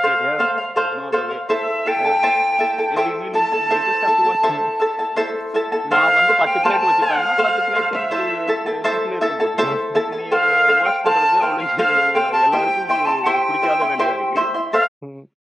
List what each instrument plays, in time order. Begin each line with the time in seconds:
Already playing: quena F5
0.03 charango A4 C5 F5
0.39 charango A4 C5 F5
0.58 charango C5 F5
0.76 charango A4 C5 F5
1.12 charango A4 C5 F5
1.31 charango C5 F5
1.49 charango E4 A4 C5 E5 A5, quena E5
1.86 charango E4 A4 E5 A5, quena G5
2.05 charango E4 A4 A5
2.23 charango E4 A4 C5 E5 A5
2.59 charango E4 A4 E5 A5
2.78 charango E4 A4 A5
2.96 charango E4 A4 C5 E5 A5, quena G5
3.33 charango E4 A4 E5 A5, quena A5
3.52 charango E4 A4 A5
3.70 charango E4 A4 C5 E5 A5
4.07 charango E4 A4 E5 A5
4.24 charango E4 A4 A5
4.43 charango E4 A4 C5 E5 A5
4.80 charango E4 A4 E5 A5
4.99 charango E4 A4 A5
5.16 charango E4 A4 C5 E5 A5
5.54 charango E4 A4 E5 A5
5.72 charango E4 A4 A5
5.91 charango A4 C5 F5, quena F5
6.28 charango A4 C5 F5
6.46 charango C5 F5, quena G5
6.63 charango A4 C5 F5, quena A5
6.70 quena G5
6.78 quena A5
7.01 charango A4 C5 F5, quena F5
7.20 charango C5 F5
7.38 charango A4 C5 F5
7.75 charango A4 C5 F5
7.93 charango C5 F5, quena E5
8.11 charango E4 A4 C5 E5 A5
8.48 charango E4 A4 E5 A5
8.66 charango E4 A4 A5
8.84 charango E4 A4 C5 E5 A5
9.21 charango E4 A4 E5 A5
9.40 charango E4 A4 A5
9.58 charango E4 A4 C5 E5 A5
9.95 charango E4 A4 E5 A5
10.12 charango E4 A4 A5
10.30 charango A4 C5 F5, quena F5 G5
10.68 charango A4 C5 F5
10.85 charango C5 F5, quena G5
11.03 charango A4 C5 F5, quena A5
11.36 quena G5 A5
11.41 charango A4 C5 F5
11.59 charango C5 F5, quena F5
11.78 charango A4 C5 F5, quena F5
12.14 charango A4 C5 F5, quena G5
12.32 charango C5 F5, quena A5
12.51 charango E4 G4 C5 E5 C6, quena G5
12.87 charango E4 C5 E5 C6, quena G5
13.05 charango E4 E5 C6, quena A5
13.22 charango G4 C5, quena G5
13.26 charango E4 E5 C6
13.62 charango E4 C5 E5 C6
13.81 charango E4 E5 C6
13.99 charango E4 G4 C5 E5 C6
14.36 charango E4 C5 E5 C6
14.54 charango E4 E5 C6
14.73 charango A4 C5 F5, quena F5